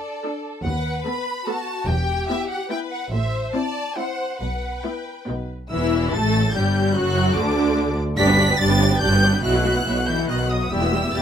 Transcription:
Already playing: D4 A4 D5
0.24 D4 A4
0.65 D#2 B4 F#5
1.06 B3 A4 B5
1.47 B3 F#4 A4 A5
1.88 E1 E2 G4 G5
2.29 B3 E4 E5
2.49 F#5
2.70 B3 E4 B4 G5
2.91 F#5
3.12 A1 A2 C5 E5
3.54 C4 E4 D5 A5
3.97 C4 E4 C5 F#5
4.40 B1 B2 B4 F#5
4.83 B3 E4 G5
5.27 B1 B2 B3 D#4
5.70 E1 E2 E3 E4 E6
6.12 A1 A2 A3 A4 A6
6.54 G1 G2 G3 G4 G6
6.95 F#1 F#2 F#3 F#4 F#6
7.36 D2 D3 D4 D6
8.18 G1 G2 D4 G4 D5 B6
8.28 B3 D4 B4 G5
8.39 D4 G4 D5
8.49 B3 D4 B4 G5
8.59 G1 G2 D4 G4 D5 A6
8.70 B3 D4 B4 G5
8.81 D4 G4 D5
8.91 B3 D4 B4 G5
9.00 G1 G2 D4 G4 D5 G6
9.11 B3 D4 B4 G5
9.22 D4 G4 D5
9.33 B3 D4 B4 G5
9.43 B1 B2 F#3 E4 F#4 E5 F#6
9.54 B3 E4 B4 F#5
9.64 F#3 E4 F#4 E5
9.75 B3 E4 B4 F#5
9.86 B1 B2 F#3 E4 E5
9.97 B4 F#5
10.07 E3 E4 E5 G6
10.18 B4 F#5
10.29 B1 B2 D#3 D#5 F#6
10.40 B4 F#5
10.50 F#3 D#5 D#6
10.62 B4 F#5
10.71 E1 E2 G3 E4 G4 G5 E6
10.82 B3 E4 G4 E5
10.92 G3 E4 G4 G5
11.03 B3 E4 G4 E5
11.14 E1 E2 G3 E4 G4 G5 A6

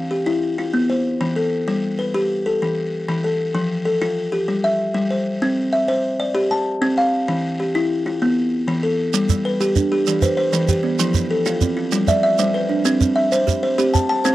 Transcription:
Already playing: E3
0.11 G4
0.26 E4
0.58 F4
0.73 B3
0.90 C5
1.21 E3
1.36 A4
1.68 G3
1.99 B4
2.14 G4
2.46 A4
2.62 E3
3.08 E3
3.24 A4
3.55 F3
3.85 A4
4.02 F4
4.32 G4
4.48 G3
4.64 E5
4.94 G3
5.11 C5
5.42 C4
5.73 E5
5.88 C5
6.20 D5
6.35 G4
6.51 A5
6.82 C4
6.98 F5
7.28 E3
7.60 G4
7.75 E4
8.06 F4
8.22 B3
8.68 E3
8.83 A4
9.14 G3, shekere
9.29 G3, shekere
9.45 B4
9.60 G4, shekere
9.76 D4, shekere
9.92 G4
10.07 E3 G3 G4, shekere
10.22 B4 C5, shekere
10.37 C5
10.52 E3 A4, shekere
10.68 G4, shekere
10.83 B3
10.99 F3 E4, shekere
11.14 F3, shekere
11.31 A4
11.46 F4, shekere
11.61 C4, shekere
11.77 F4
11.92 F3 G3 F4, shekere
12.07 D5 E5, shekere
12.23 E5
12.38 G3 C5, shekere
12.54 B4
12.69 D4
12.85 C4 G4, shekere
13.00 C4, shekere
13.16 E5
13.32 C5, shekere
13.47 G4, shekere
13.63 C5
13.78 C4 G4 C5, shekere
13.93 G5 A5, shekere
14.09 A5
14.24 C4 C5 F5, shekere

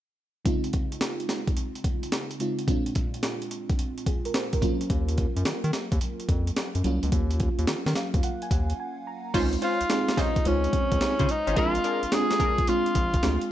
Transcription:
0.45 C#3 G#3 C4 D#4 F4, kick, closed hi-hat
0.64 closed hi-hat
0.73 kick, closed hi-hat
0.92 closed hi-hat
1.01 snare, closed hi-hat
1.20 closed hi-hat
1.29 snare, closed hi-hat
1.47 kick, closed hi-hat
1.57 closed hi-hat
1.75 closed hi-hat
1.84 kick, closed hi-hat
2.03 closed hi-hat
2.12 snare, closed hi-hat
2.31 closed hi-hat
2.40 C#3 G#3 C4 D#4 F4, closed hi-hat
2.59 closed hi-hat
2.67 A#2 G#3 C4 D4 F4, kick, closed hi-hat
2.86 closed hi-hat
2.95 kick, closed hi-hat
3.14 closed hi-hat
3.23 snare, closed hi-hat
3.42 closed hi-hat
3.51 closed hi-hat
3.69 kick, closed hi-hat
3.79 closed hi-hat
3.98 closed hi-hat
4.06 G#4, kick, closed hi-hat
4.25 A#4, closed hi-hat
4.34 C5, snare, closed hi-hat
4.53 A#4, kick, closed hi-hat
4.61 F#3 A#3 C#4 F4, kick, closed hi-hat
4.81 closed hi-hat
4.90 D#2, kick, closed hi-hat
5.09 closed hi-hat
5.18 kick, closed hi-hat
5.36 F#2, closed hi-hat
5.45 D#3, snare, closed hi-hat
5.64 D#3, closed hi-hat
5.73 snare, closed hi-hat
5.92 D#2, kick, closed hi-hat
6.01 closed hi-hat
6.20 closed hi-hat
6.29 F2, kick, closed hi-hat
6.47 closed hi-hat
6.56 snare, closed hi-hat
6.75 F#2, closed hi-hat
6.84 C2 F#3 A#3 C#4 F4, closed hi-hat
7.03 C#2, closed hi-hat
7.12 D#2, kick, closed hi-hat
7.31 closed hi-hat
7.40 kick, closed hi-hat
7.59 D#2, closed hi-hat
7.67 D#3, snare, closed hi-hat
7.86 D#3, snare, closed hi-hat
7.95 F5, snare, closed hi-hat
8.14 D#2, kick, closed hi-hat
8.23 F#5, closed hi-hat
8.42 G#5, closed hi-hat
8.51 D#2 F#5, kick, closed hi-hat
8.70 closed hi-hat
8.80 G#5
9.07 A#5
9.34 C#2 G#3 C4 C#4 D#4 F4 C5, kick, closed hi-hat, crash
9.53 closed hi-hat
9.62 C#4 F4 C5, closed hi-hat
9.81 C#2, closed hi-hat
9.90 G#3 C4 D#4 G#4, snare, closed hi-hat
10.08 snare, closed hi-hat
10.17 C#4 D#4 F4 C5, kick, snare, closed hi-hat
10.36 kick, closed hi-hat
10.45 C#2 G#3 C#4 D#4 F4 C5, closed hi-hat
10.64 closed hi-hat
10.73 kick, closed hi-hat
10.92 C#2, kick, closed hi-hat
11.01 G#3 C4 D#4 F4, snare, closed hi-hat
11.19 C#3 C#4 F4 C5, kick, closed hi-hat
11.29 D#4, closed hi-hat
11.47 G#1 C#4 F4 C5, closed hi-hat
11.56 A#1 G#3 C4 D4 F4 G#4 A#4, kick, closed hi-hat
11.75 closed hi-hat
11.84 D4 G#4 A#4, closed hi-hat
12.03 A#1, closed hi-hat
12.12 G#3 C4 D4 F4 G#4, snare, closed hi-hat
12.31 snare, closed hi-hat
12.40 D4 G#4 A#4, kick, closed hi-hat
12.58 kick, closed hi-hat
12.67 G#3 C4 D4 F4, closed hi-hat
12.86 closed hi-hat
12.95 A#1, kick, closed hi-hat
13.14 kick, closed hi-hat
13.23 D2 G#3 C4 D4 G#4, snare, closed hi-hat
13.41 closed hi-hat

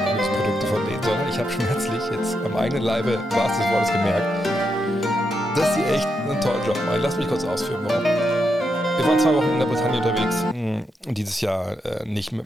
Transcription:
Already playing: G2 D#3 A#3 D4 G4
0.03 D4 G4 D5 D#5
0.17 G4 C5 D5 D#5
0.30 D#3 A#3 D4
0.46 G2
0.60 D#3 A#3 D4 G4 D5 D#5
0.73 D#3 A#3 D4 G4 A#4 D5 D#5
0.87 G4 D5 D#5
1.02 F3 A3 C4 F4 A4 C5 F5
1.30 A3 C4 F4 A4 C5 F5
1.44 F4 A4 C5 F5
1.60 C3 A4
1.75 A3 C4 F4 A4 C5 F5
1.87 F4 A4 C5 F5
2.01 A4 C5 F5
2.16 F3 A3 C4 F4 A4 C5 F5
2.31 F4 A4 C5 F5
2.44 F4 A4 C5 F5
2.59 A3 C4 F4
2.74 C3 A3 C4 F4
2.88 A4 C5 F5
3.01 A3 C4 F4 A4 C5 F5
3.14 A4 C5 F5
3.30 A#2 G3 D4 F4 A#4 D5 G5
3.34 F5
3.48 G5
3.58 G3 D4 F4 A#4 D5 F5 G5
3.71 D4 A#4 D5 G5
3.88 F3 A4
4.01 G3 D4 F4 A#4 D5 D#5 G5
4.15 D4 A#4 D5 G5
4.29 A#4 D5 G5
4.45 A#2 G3 D4 F4 G4 A#4 D5 F5
4.59 G4 A#4 D5 F5
4.72 G4 A#4 D5 F5
4.87 G3 D4 F4
5.03 A#2 G3 D4 F4 A#4
5.17 A#4 D5 F5
5.31 G3 D4 F4 G4 A4 A#4 D5 F5
5.44 A#4 D5 F5
5.59 D#3 G3 A#3 D4 G4 D5 D#5
5.76 F5
5.88 G3 A#3 D4 G4 D5 D#5
6.01 D4 G4 D5 D#5
6.18 A#2
6.29 G3 D5 D#5
6.33 A#3 D4 G4 D#5
6.45 D4 G4 C5 D5 D#5
6.58 G4 D5 D#5
6.74 F3 C4 D#4 A4 C5 F5
6.89 D#4 A4 C5 F5
7.02 D#4 A4 C5 F5
7.16 C4 D#4 A4
7.32 C3
7.46 A4 C5 F5
7.59 C4 D#4 A4 C5 F5
7.73 A4 C5 F5
7.88 A#2 F3 C4 F4 A#4 C5 D5 F5
8.05 D#5
8.15 F3 C4 F4 A#4 C5 D5 F5
8.30 F4 A#4 C5 F5
8.46 F3
8.60 F3 C4 F4 A#4 C5 F5
8.73 F4 A#4 C5 F5
8.84 C5 F5
8.89 A#4
9.02 D#3 F#3 A#3 D#4 F4 A#4 D#5 F#5
9.17 F4 A#4 D#5 F#5
9.32 A#4 D#5 F#5
9.41 A#4
9.45 F#3 A#3 F4
9.59 A#2 F#3 A#3 F4
9.74 A#4 D#5 F#5
9.87 F#3 A#3 F4 A4 A#4 D#5 F#5
10.00 A#4 D#5 F#5
10.15 F3 A3 C4 F4 A4 C5 F5
10.44 A3 C4 F4 A4 C5 F5

